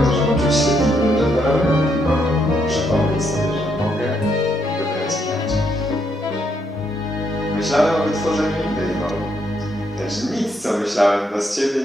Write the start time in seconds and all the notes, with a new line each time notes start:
Already playing: C#2 C#3 A#3 E4 A#4 C#5
0.16 D3 A#4 C#5 E5
0.24 A#3
0.28 F4
0.33 G#4
0.37 D2 D3 D4 F4 A#4 D5
0.58 G#4 D5 F5
0.79 D2 D3 C4 F4 A#4 D5
1.00 G#4 D5 F5
1.21 D2 D3 A#3 F4 A#4 D5
1.42 D#3 G#4 D5 F5
1.50 A#3
1.54 C4 D#4
1.59 G4
1.63 D#2 D#3 C#4 D#4 A#4 G5
1.85 D#3 G4 D#5
1.92 B3
1.97 D#4
2.01 G#4
2.05 D#2 D#3 B3 D#4 B4 G#5
2.27 D#3 G#4 D#5
2.35 G#3 C#4
2.40 E4
2.44 D#3 G4 D#5
2.49 D#2 A#3 E4 C#5
2.70 G#2 G4 D#5 E5
2.78 G3 B3
2.83 D#4
2.87 G#4
2.91 G#1 G#2 G3 D#4 B4 G#5
3.14 G#4 D#5
3.34 G#1 G#2 G#3 D#4 D#5 G#5
3.57 G#4 C#5 D#5
3.78 G#1 G#2 D#4 F#4 B4 G#5
4.01 G#2 G#4 C#5 D#5
4.09 C#4
4.13 E4 G#4
4.17 G#4
4.21 G#1 G#2 A#4 D#5, triangle
4.65 E3 C#4 G#4 C#5
5.07 E3 C#4 F#4
5.30 G#2
5.35 C#4 E4
5.39 D#4
5.44 G4
5.48 G#1 G#2 D#4
5.81 C#4
5.90 G3 C#4 D#4 B4
6.22 E4
6.32 G3 C#4 D#4 A#4
6.75 G#1 G#2 D#4 G#4 B4 D#5
6.82 G#3
6.89 B3
6.96 D#4
7.03 G#4
7.10 D#5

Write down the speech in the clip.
to, żeby czuć się winnym, że to robię, tylko przypomnieć sobie, że mogę wybrać inaczej. Myślałem o wytworzeniu innej woli. Lecz nic, co myślałem bez Ciebie,